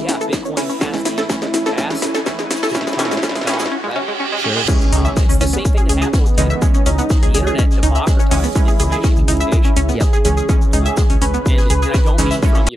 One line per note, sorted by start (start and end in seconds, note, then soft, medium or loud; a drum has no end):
0.00 0.79 E3 medium
0.00 0.77 A3 medium
0.00 0.79 A3 medium
0.00 0.79 C#4 loud
0.00 0.48 E4 loud
0.00 0.77 E4 medium
0.00 0.77 B4 medium
0.00 riser medium
0.09 0.12 E4 medium
0.09 snare medium
0.09 open hi-hat loud
0.09 shaker medium
0.21 0.26 A4 loud
0.21 shaker soft
0.33 0.40 D#4 medium
0.33 kick loud
0.33 snare medium
0.33 snare loud
0.33 shaker medium
0.45 0.50 C#4 medium
0.45 closed hi-hat soft
0.45 shaker soft
0.57 0.64 C#4 loud
0.57 0.79 E4 medium
0.57 snare medium
0.57 open hi-hat loud
0.57 open hi-hat medium
0.57 shaker medium
0.69 0.72 C#4 medium
0.69 shaker soft
0.81 1.28 E3 medium
0.81 1.28 A3 medium
0.81 1.28 C#4 loud
0.81 0.86 C#4 medium
0.81 1.28 E4 loud
0.81 3.69 F#4 medium
0.81 3.69 C#5 medium
0.81 3.69 G#5 medium
0.81 kick loud
0.81 snare medium
0.81 shaker medium
0.94 0.98 G#3 medium
0.94 snare medium
0.94 shaker soft
1.05 1.08 E4 medium
1.05 snare medium
1.05 open hi-hat loud
1.05 shaker medium
1.18 1.23 A4 loud
1.18 snare medium
1.18 shaker soft
1.30 1.76 E3 medium
1.30 1.76 A3 medium
1.30 1.76 C#4 loud
1.30 1.35 C#4 medium
1.30 1.76 E4 loud
1.30 kick loud
1.30 snare medium
1.30 snare loud
1.30 shaker medium
1.30 shaker loud
1.42 1.47 G#3 medium
1.42 snare medium
1.42 shaker soft
1.54 1.57 E4 medium
1.54 snare medium
1.54 open hi-hat loud
1.54 shaker medium
1.66 1.71 A4 loud
1.66 snare medium
1.66 shaker soft
1.78 2.24 E3 medium
1.78 2.25 A3 medium
1.78 2.25 C#4 loud
1.78 1.83 C#4 medium
1.78 2.25 E4 loud
1.78 kick loud
1.78 snare loud
1.78 shaker medium
1.90 1.95 G#3 medium
1.90 snare medium
1.90 closed hi-hat soft
1.90 shaker soft
2.02 2.05 E4 medium
2.02 snare loud
2.02 open hi-hat loud
2.02 shaker medium
2.15 2.19 A4 loud
2.15 snare medium
2.15 snare soft
2.15 shaker soft
2.26 2.73 E3 medium
2.26 2.73 A3 medium
2.26 2.31 C#4 medium
2.26 2.73 C#4 medium
2.26 2.73 E4 loud
2.26 kick loud
2.26 snare loud
2.26 shaker medium
2.39 2.43 G#3 medium
2.39 snare medium
2.39 shaker soft
2.51 2.54 E4 medium
2.51 snare loud
2.51 snare medium
2.51 open hi-hat loud
2.51 shaker medium
2.56 snare loud
2.56 shaker medium
2.62 2.68 A4 loud
2.62 snare medium
2.62 shaker soft
2.62 shaker medium
2.69 snare medium
2.69 shaker medium
2.74 2.97 E3 medium
2.74 2.97 A3 medium
2.74 2.80 C#4 medium
2.74 2.97 C#4 loud
2.74 2.97 E4 loud
2.74 kick loud
2.74 snare loud
2.74 shaker loud
2.74 shaker medium
2.81 snare medium
2.87 2.92 G#3 medium
2.87 snare medium
2.87 shaker soft
2.93 snare medium
2.99 3.21 E3 medium
2.99 3.21 A3 medium
2.99 3.04 C#4 medium
2.99 3.21 C#4 loud
2.99 3.21 E4 loud
2.99 snare loud
2.99 open hi-hat loud
2.99 shaker medium
3.05 snare medium
3.11 3.16 G#3 medium
3.11 snare medium
3.11 closed hi-hat soft
3.11 shaker soft
3.17 snare medium
3.23 3.45 E3 medium
3.23 3.45 A3 medium
3.23 3.28 C#4 medium
3.23 3.45 C#4 loud
3.23 3.45 E4 loud
3.23 kick loud
3.23 snare loud
3.23 shaker medium
3.29 snare loud
3.35 3.40 G#3 medium
3.35 snare medium
3.35 open hi-hat medium
3.35 shaker soft
3.41 snare medium
3.47 3.70 E3 medium
3.47 3.70 A3 medium
3.47 3.52 C#4 medium
3.47 3.70 C#4 loud
3.47 3.70 E4 loud
3.47 snare loud
3.47 open hi-hat loud
3.47 shaker medium
3.54 snare medium
3.59 3.64 G#3 medium
3.59 snare medium
3.59 snare loud
3.59 shaker medium
3.59 shaker soft
3.66 snare medium
3.71 3.76 C#4 medium
3.71 reverse cymbal medium
3.84 3.89 G#3 medium
3.96 4.01 C#4 medium
4.08 4.13 G#3 medium
4.20 4.25 C#4 medium
4.32 4.37 G#3 medium
4.44 4.49 C#4 medium
4.44 high tom medium
4.56 4.61 G#3 medium
4.56 mid tom medium
4.68 5.99 E3 medium
4.68 5.99 G#3 medium
4.68 4.73 C#4 medium
4.68 5.31 C#4 loud
4.68 5.99 C#4 loud
4.68 12.39 C#4 medium
4.68 12.39 G#4 medium
4.68 8.52 D#5 medium
4.68 kick loud
4.68 crash loud
4.68 impact medium
4.68 shaker medium
4.81 shaker soft
4.92 5.08 C#2 loud
4.92 4.97 D#4 medium
4.92 open hi-hat loud
4.92 shaker medium
5.05 5.10 E5 medium
5.05 shaker soft
5.16 5.22 G#3 medium
5.16 kick loud
5.16 snare loud
5.16 shaker medium
5.29 5.37 C#2 loud
5.29 5.36 C#4 medium
5.29 shaker soft
5.41 5.56 C#2 medium
5.41 6.15 C#4 loud
5.41 5.44 C#4 loud
5.41 open hi-hat loud
5.41 shaker medium
5.53 5.58 B3 medium
5.53 shaker soft
5.65 kick loud
5.65 shaker loud
5.65 shaker medium
5.77 5.82 G#4 medium
5.77 closed hi-hat soft
5.77 shaker soft
5.89 6.05 C#2 loud
5.89 5.92 G#4 medium
5.89 open hi-hat loud
5.89 shaker medium
6.01 6.09 G#4 medium
6.01 snare soft
6.01 shaker soft
6.13 6.77 B3 loud
6.13 6.18 C#4 medium
6.13 kick loud
6.13 snare loud
6.13 shaker medium
6.26 shaker soft
6.38 6.53 C#2 medium
6.38 6.59 E3 medium
6.38 6.59 G#3 medium
6.38 6.59 C#4 medium
6.38 6.43 D#4 medium
6.38 open hi-hat loud
6.38 shaker medium
6.50 6.55 E5 medium
6.50 shaker soft
6.62 7.92 E3 medium
6.62 6.67 G#3 medium
6.62 7.92 G#3 medium
6.62 7.92 C#4 loud
6.62 kick loud
6.62 shaker loud
6.62 shaker medium
6.74 6.81 C#4 medium
6.74 shaker soft
6.86 7.01 C#2 loud
6.86 6.89 C#4 loud
6.86 7.36 D#4 loud
6.86 open hi-hat loud
6.86 shaker medium
6.98 7.03 B3 medium
6.98 closed hi-hat soft
6.98 shaker soft
7.10 kick loud
7.10 snare loud
7.10 shaker medium
7.23 7.30 C#2 loud
7.23 7.27 G#4 medium
7.23 open hi-hat medium
7.23 shaker soft
7.34 7.50 C#2 medium
7.34 8.46 C#4 loud
7.34 7.37 G#4 medium
7.34 open hi-hat loud
7.34 shaker medium
7.47 7.54 G#4 medium
7.47 shaker soft
7.58 7.64 C#4 medium
7.58 kick loud
7.58 shaker medium
7.71 snare medium
7.71 shaker soft
7.83 7.98 C#2 medium
7.83 7.88 D#4 medium
7.83 open hi-hat loud
7.83 shaker medium
7.95 8.00 E5 medium
7.95 shaker soft
8.07 8.12 G#3 medium
8.07 kick loud
8.07 snare loud
8.07 shaker loud
8.07 shaker medium
8.19 8.27 C#4 medium
8.19 closed hi-hat soft
8.19 shaker medium
8.31 8.47 C#2 medium
8.31 8.53 E3 medium
8.31 8.53 G#3 medium
8.31 8.53 C#4 medium
8.31 8.34 C#4 loud
8.31 open hi-hat loud
8.31 open hi-hat medium
8.31 shaker medium
8.44 8.48 B3 medium
8.44 shaker soft
8.55 9.86 E3 medium
8.55 9.86 G#3 medium
8.55 9.86 C#4 loud
8.55 9.19 E4 loud
8.55 12.39 C#5 medium
8.55 kick loud
8.55 shaker medium
8.55 shaker loud
8.68 8.73 G#4 medium
8.68 shaker soft
8.79 8.95 C#2 loud
8.79 8.83 G#4 medium
8.79 open hi-hat loud
8.79 shaker medium
8.92 8.99 G#4 medium
8.92 shaker soft
9.04 9.09 C#4 medium
9.04 kick loud
9.04 snare loud
9.04 shaker medium
9.16 9.24 C#2 loud
9.16 shaker soft
9.28 9.43 C#2 medium
9.28 9.33 D#4 medium
9.28 9.91 E4 loud
9.28 open hi-hat loud
9.28 shaker medium
9.40 9.45 E5 medium
9.40 shaker soft
9.52 9.57 G#3 medium
9.52 kick loud
9.52 shaker medium
9.65 9.72 C#4 medium
9.65 closed hi-hat soft
9.65 shaker soft
9.76 9.92 C#2 loud
9.76 9.79 C#4 loud
9.76 open hi-hat loud
9.76 shaker medium
9.89 9.94 B3 medium
9.89 snare soft
9.89 shaker soft
10.00 10.64 G#4 loud
10.00 kick loud
10.00 snare loud
10.00 shaker medium
10.13 10.18 G#4 medium
10.13 shaker soft
10.25 10.40 C#2 medium
10.25 10.46 E3 medium
10.25 10.46 G#3 medium
10.25 10.46 C#4 medium
10.25 10.28 G#4 medium
10.25 open hi-hat loud
10.25 shaker medium
10.37 10.44 G#4 medium
10.37 shaker soft
10.49 11.79 E3 medium
10.49 11.79 G#3 medium
10.49 11.79 C#4 loud
10.49 10.54 C#4 medium
10.49 kick loud
10.49 shaker medium
10.61 shaker soft
10.73 10.89 C#2 loud
10.73 10.78 D#4 medium
10.73 11.18 G#4 loud
10.73 open hi-hat loud
10.73 shaker medium
10.85 10.90 E5 medium
10.85 closed hi-hat soft
10.85 shaker soft
10.97 11.02 G#3 medium
10.97 kick loud
10.97 snare loud
10.97 shaker medium
11.10 11.17 C#2 loud
11.10 11.17 C#4 medium
11.10 open hi-hat medium
11.10 shaker soft
11.22 11.37 C#2 medium
11.22 11.25 C#4 loud
11.22 12.33 B4 loud
11.22 open hi-hat loud
11.22 shaker medium
11.34 11.39 B3 medium
11.34 shaker soft
11.46 kick loud
11.46 shaker medium
11.46 shaker loud
11.58 11.63 G#4 medium
11.58 snare medium
11.58 shaker soft
11.70 11.85 C#2 loud
11.70 11.73 G#4 medium
11.70 open hi-hat loud
11.70 shaker medium
11.82 11.89 G#4 medium
11.82 shaker soft
11.94 11.99 C#4 medium
11.94 kick loud
11.94 snare loud
11.94 shaker medium
12.06 closed hi-hat soft
12.06 shaker soft
12.18 12.34 C#2 medium
12.18 12.40 E3 medium
12.18 12.40 G#3 medium
12.18 12.40 C#4 medium
12.18 12.23 D#4 medium
12.18 snare loud
12.18 open hi-hat loud
12.18 shaker medium
12.30 12.35 E5 medium
12.30 snare loud
12.30 shaker soft
12.30 shaker medium
12.43 12.69 E3 medium
12.43 12.48 G#3 medium
12.43 12.69 A3 medium
12.43 12.69 C#4 loud
12.43 12.69 E4 loud
12.43 kick loud
12.43 ride medium
12.43 shaker medium
12.55 12.62 C#4 medium
12.55 shaker soft